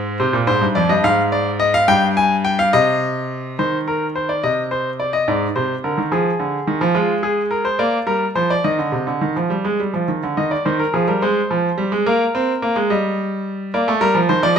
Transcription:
0.00 0.17 G#2 medium
0.00 0.17 C5 medium
0.20 0.34 C3 medium
0.20 0.37 C5 medium
0.33 0.47 A#2 medium
0.47 0.61 G#2 medium
0.47 0.65 C5 medium
0.61 0.75 G2 medium
0.75 0.89 F2 medium
0.75 0.89 D5 medium
0.89 1.03 G2 medium
0.89 1.03 D#5 medium
1.04 1.86 G#2 medium
1.04 1.21 F5 loud
1.32 1.50 D5 medium
1.60 1.74 D#5 medium
1.74 1.88 F5 loud
1.88 2.70 G2 medium
1.88 2.06 G5 loud
2.17 2.34 G#5 medium
2.45 2.58 G5 medium
2.59 2.73 F5 loud
2.73 3.56 C3 medium
2.73 3.56 D#5 loud
3.59 4.41 D#3 medium
3.59 3.76 C5 medium
3.88 4.05 A#4 medium
4.16 4.29 C5 medium
4.29 4.43 D5 medium
4.44 5.26 C3 medium
4.44 4.61 D#5 medium
4.71 4.89 C5 medium
5.00 5.13 D5 medium
5.13 5.27 D#5 medium
5.28 5.45 G#2 medium
5.28 5.45 D5 medium
5.56 5.73 C3 medium
5.56 5.73 C5 medium
5.84 5.98 D3 medium
5.84 6.01 A#4 medium
5.98 6.11 D#3 medium
6.12 6.29 F3 medium
6.12 6.93 G#4 medium
6.40 6.57 D3 medium
6.67 6.81 D#3 medium
6.81 6.95 F3 medium
6.95 7.77 G#3 medium
6.95 7.12 F4 medium
7.23 7.41 G#4 medium
7.51 7.65 A#4 medium
7.65 7.79 C5 medium
7.79 7.97 A#3 medium
7.79 7.97 D5 medium
8.06 8.24 G3 medium
8.06 8.25 A#4 medium
8.35 8.53 F3 medium
8.35 8.50 C5 medium
8.50 8.64 D5 medium
8.64 8.78 D#3 medium
8.64 10.04 D#5 medium
8.79 8.93 D3 medium
8.92 9.06 C3 medium
9.07 9.21 D3 medium
9.21 9.35 D#3 medium
9.36 9.50 F3 medium
9.50 9.64 G3 medium
9.65 9.78 G#3 medium
9.80 9.93 G3 medium
9.94 10.07 F3 medium
10.08 10.22 D#3 medium
10.23 10.36 D3 medium
10.37 10.55 D#3 medium
10.37 10.50 D#5 medium
10.51 10.64 D5 medium
10.65 10.83 D#3 medium
10.65 10.79 C5 medium
10.79 10.93 A#4 medium
10.94 11.07 F3 medium
10.94 11.07 G#4 medium
11.08 11.21 G3 medium
11.08 11.21 A#4 medium
11.22 11.40 G#3 medium
11.22 12.03 C5 medium
11.51 11.68 F3 medium
11.78 11.91 G3 medium
11.92 12.05 G#3 medium
12.06 12.23 A#3 medium
12.06 12.87 A#4 medium
12.35 12.52 C4 medium
12.62 12.75 A#3 medium
12.76 12.89 G#3 medium
12.90 13.71 G3 medium
12.90 13.71 D#5 medium
13.74 13.87 A#3 medium
13.74 13.91 D5 medium
13.88 14.01 A3 medium
14.01 14.14 G3 medium
14.01 14.18 A#4 loud
14.15 14.28 F3 medium
14.29 14.42 D#3 medium
14.29 14.42 C5 medium
14.43 14.56 F3 medium
14.43 14.56 D5 medium

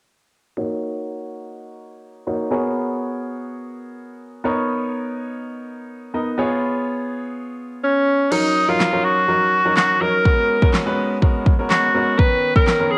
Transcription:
0.57 2.23 A#3 medium
0.57 2.23 D#4 medium
0.57 2.24 F#4 medium
0.57 2.24 C#5 medium
2.27 2.51 A#3 soft
2.27 2.51 D#4 soft
2.27 2.49 F#4 soft
2.27 2.50 C#5 medium
2.51 4.41 B3 medium
2.51 4.41 F#4 medium
2.51 4.41 G#4 medium
2.51 4.41 A#4 medium
2.51 4.41 C#5 medium
4.44 6.10 B3 medium
4.44 6.10 D#4 medium
4.44 6.11 A#4 medium
4.44 6.11 C#5 medium
6.14 6.36 B3 medium
6.14 6.38 D#4 soft
6.14 6.38 A#4 soft
6.14 6.38 D#5 medium
6.38 8.28 B3 medium
6.38 8.28 F4 medium
6.38 8.28 G#4 medium
6.38 8.28 C#5 medium
7.84 8.33 C#4 medium
8.31 8.62 F#3 medium
8.31 8.62 C#4 medium
8.31 8.70 D#4 medium
8.31 8.62 D#4 medium
8.31 8.62 A#4 medium
8.31 crash medium
8.68 8.88 F#3 medium
8.68 8.88 C#4 medium
8.68 8.89 D#4 medium
8.68 9.06 F4 medium
8.68 8.89 A#4 medium
8.80 snare loud
8.80 clap loud
8.93 9.22 F#3 medium
8.93 9.23 C#4 medium
8.93 9.23 D#4 medium
8.93 9.23 A#4 medium
9.04 9.76 F#4 medium
9.28 9.59 F#3 medium
9.28 9.59 C#4 medium
9.28 9.59 D#4 medium
9.28 9.59 A#4 medium
9.65 9.95 F#3 medium
9.65 9.95 C#4 medium
9.65 9.95 D#4 medium
9.65 9.95 A#4 medium
9.77 10.03 F#4 loud
9.77 snare medium
9.77 clap loud
10.01 10.21 F#3 medium
10.01 10.21 C#4 medium
10.01 10.21 D#4 medium
10.01 10.74 A#4 loud
10.01 10.21 A#4 medium
10.25 10.56 G#3 medium
10.25 10.56 B3 medium
10.25 10.56 C#4 medium
10.25 10.56 F#4 medium
10.25 10.56 A#4 medium
10.25 kick loud
10.62 10.82 G#3 medium
10.62 10.82 B3 medium
10.62 10.82 C#4 medium
10.62 10.82 F#4 medium
10.62 10.82 A#4 medium
10.62 kick medium
10.74 snare medium
10.74 clap loud
10.86 11.16 G#3 medium
10.86 11.16 B3 medium
10.86 11.16 C#4 medium
10.86 11.16 F#4 medium
10.86 11.16 B4 loud
11.22 11.52 G#3 medium
11.22 11.52 B3 medium
11.22 11.52 C#4 medium
11.22 11.52 F#4 medium
11.22 11.53 A#4 medium
11.22 kick medium
11.46 kick loud
11.59 11.89 G#3 medium
11.59 11.89 B3 medium
11.59 11.89 C#4 medium
11.59 11.89 F#4 medium
11.59 11.89 A#4 medium
11.70 12.20 F#4 medium
11.70 snare medium
11.70 clap loud
11.94 12.15 G#3 medium
11.94 12.15 B3 medium
11.94 12.15 C#4 medium
11.94 12.15 F#4 medium
11.94 12.15 A#4 medium
12.19 12.49 D#3 medium
12.19 12.49 B3 medium
12.19 12.49 C#4 medium
12.19 12.55 B4 medium
12.19 12.49 A#5 medium
12.19 kick loud
12.56 12.75 D#3 medium
12.56 12.76 B3 medium
12.56 12.76 C#4 medium
12.56 12.93 A#4 medium
12.56 12.76 A#4 medium
12.56 kick medium
12.67 snare medium
12.67 clap loud
12.80 12.98 D#3 medium
12.80 12.98 B3 medium
12.80 12.98 C#4 medium
12.80 12.98 A#4 medium
12.91 12.98 G#4 medium

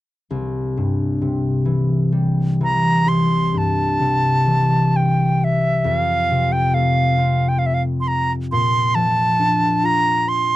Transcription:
0.31 3.05 C2 soft
0.77 1.29 G2 soft
1.21 3.11 C3 soft
1.65 2.59 E3 soft
2.12 3.11 G3 soft
2.61 3.11 E3 soft
2.61 3.10 A#5 medium
3.06 5.89 C2 soft
3.06 3.59 C6 medium
3.54 4.04 G2 soft
3.58 4.98 A5 medium
4.00 5.89 C3 soft
4.46 5.89 E3 soft
4.96 5.46 G5 soft
5.44 5.88 E5 medium
5.84 8.57 F2 soft
5.84 6.54 F5 medium
6.30 8.57 C3 soft
6.52 6.76 G5 medium
6.74 8.58 A3 soft
6.74 7.50 F5 medium
7.18 10.18 C4 soft
7.48 7.60 G5 medium
7.59 7.68 F5 medium
7.66 7.76 E5 medium
7.74 7.82 F5 soft
8.00 8.09 C6 medium
8.08 8.32 A#5 medium
8.52 10.55 A#2 medium
8.52 8.96 C6 medium
8.95 10.55 F3 soft
8.95 9.87 A5 medium
9.39 10.55 D4 soft
9.84 10.55 F4 soft
9.84 10.30 A#5 medium
10.29 10.55 C6 medium

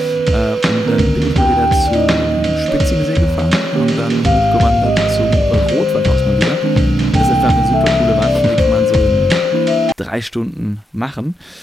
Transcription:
0.00 0.31 D#3 medium
0.00 0.28 B3 medium
0.00 0.29 C#4 medium
0.00 0.29 B4 medium
0.00 0.97 B4 medium
0.27 kick medium
0.27 ride medium
0.63 snare loud
0.63 hi-hat pedal medium
0.63 ride medium
0.84 1.30 D#3 medium
0.84 1.31 B3 medium
0.84 1.31 C#4 medium
0.84 1.32 A#4 loud
0.98 1.32 D2 medium
0.98 kick loud
0.98 ride medium
1.22 snare soft
1.22 ride soft
1.34 2.62 D#2 loud
1.34 1.85 D#3 medium
1.34 1.86 A#3 medium
1.34 1.86 C#4 medium
1.34 1.87 G4 medium
1.34 1.83 G5 loud
1.34 kick medium
1.34 ride medium
1.71 kick loud
1.71 ride medium
1.86 1.94 D5 medium
1.92 3.16 D#3 medium
1.92 3.17 A#3 medium
1.92 3.17 C#4 medium
1.92 3.18 D#4 medium
1.92 2.69 D#5 medium
1.92 ride soft
2.09 snare loud
2.09 hi-hat pedal medium
2.09 ride medium
2.44 ride medium
2.66 3.86 C#5 medium
2.66 snare soft
2.66 ride soft
2.80 kick medium
2.80 ride medium
3.02 muted fretless electric bass stroke soft
3.15 3.50 E2 loud
3.15 kick medium
3.15 ride medium
3.39 ride soft
3.51 snare loud
3.51 hi-hat pedal medium
3.51 ride medium
3.73 4.19 D#3 medium
3.73 4.19 A#3 medium
3.73 4.20 C#4 medium
3.73 4.20 G4 medium
3.88 snare soft
3.88 ride medium
4.10 snare soft
4.10 ride medium
4.23 5.51 G#1 medium
4.23 4.74 D#3 medium
4.23 4.75 G#3 medium
4.23 4.75 C4 medium
4.23 4.75 G4 medium
4.23 4.79 F5 loud
4.23 kick medium
4.23 ride medium
4.60 kick loud
4.60 ride medium
4.81 6.05 D#3 medium
4.81 6.06 G#3 medium
4.81 6.06 C4 medium
4.81 6.07 G4 medium
4.81 5.30 D#5 medium
4.97 snare loud
4.97 hi-hat pedal soft
4.97 ride medium
5.32 5.67 D5 medium
5.32 kick medium
5.32 ride medium
5.54 kick medium
5.54 snare soft
5.54 ride soft
5.69 6.74 C5 medium
5.69 ride medium
6.05 6.39 C2 medium
6.05 kick loud
6.05 ride medium
6.41 snare loud
6.41 hi-hat pedal medium
6.41 ride medium
6.62 7.08 D#3 medium
6.62 7.08 G#3 medium
6.62 7.09 C4 medium
6.62 7.09 D4 medium
6.76 7.10 B1 medium
6.76 kick loud
6.76 ride medium
6.99 snare soft
6.99 ride soft
7.12 8.40 C2 loud
7.12 7.63 E3 medium
7.12 7.64 A#3 medium
7.12 7.64 D4 medium
7.12 7.65 A4 medium
7.12 7.74 G5 loud
7.12 kick loud
7.12 ride medium
7.49 kick loud
7.49 ride medium
7.71 8.95 E3 medium
7.71 8.95 A#3 medium
7.71 8.96 D4 medium
7.71 8.96 A4 medium
7.71 8.24 E5 medium
7.86 snare loud
7.86 hi-hat pedal soft
7.86 ride medium
8.22 8.56 D5 medium
8.22 ride medium
8.44 snare soft
8.44 ride soft
8.58 9.70 C5 medium
8.58 kick medium
8.58 ride medium
8.81 muted fretless electric bass stroke soft
8.94 9.28 F#1 medium
8.94 kick loud
8.94 ride medium
9.30 snare loud
9.30 hi-hat pedal medium
9.30 ride medium
9.52 9.92 E3 medium
9.52 9.92 A#3 medium
9.52 9.92 D4 medium
9.52 9.92 E4 medium
9.67 9.88 E5 medium
9.67 ride medium
9.88 9.92 G5 loud
9.88 ride medium

